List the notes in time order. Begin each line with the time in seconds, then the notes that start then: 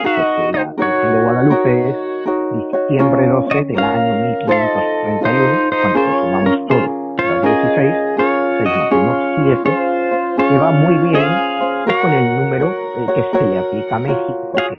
0.04 D#4 F#4 A#4 D#5
0.54 D#4 C5
0.78 D#4 F#4 A#4 C#5
0.82 F#4 C#5
1.50 D#4 F#4 A#4 C#5
2.26 D#4 F#4 A#4 C#5
2.73 D#4 F#4 C#5
2.99 C#4 F4 A#4 C#5
3.47 C#4 C#5
3.51 F#4 D#5
3.74 C#4 F4 A#4 C#5
3.78 F5
4.47 D#4 F4 A4 C5
4.52 D#5
5.21 D#4 F4 A4 C5
5.25 D#4 C5
5.72 D#4 C5
5.94 C#4 F4 G#4 A#4 C5
6.09 C#5
6.42 C#4 F4 A#4
6.46 C#4 A#4
6.69 C#4 F4 G#4 A#4 C5
7.19 F4 C#5
7.43 C#4 F4 G#4 A#4 D#5
8.17 C#4 F4 G#4 A#4 C#5
8.66 F#4 D#5
8.91 C#4 F4 G#4 C#5
9.64 C#4 F4 G#4 C5 C#5
9.77 C5
10.11 C#4 F4 C5
10.37 C#4 F4 G#4 C#5
11.12 C#4 F4 G#4 C5 F5
11.60 C#4 F4 C5
11.87 F#4 A#4 C#5 F#5
12.60 F#4 A#4 C#5
13.08 F#4 C#5
13.33 F#4 A#4 C#5
14.08 F4 F#4 A#4 C#5
14.54 F4 F#4 C#5 F5
14.59 G#4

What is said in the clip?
porque la Virgen de Guadalupe es diciembre 12 del año 1531, cuando sumamos todo, da 16, 6 más 1, 7, que va muy bien pues con el número eh, que se le aplica a México, que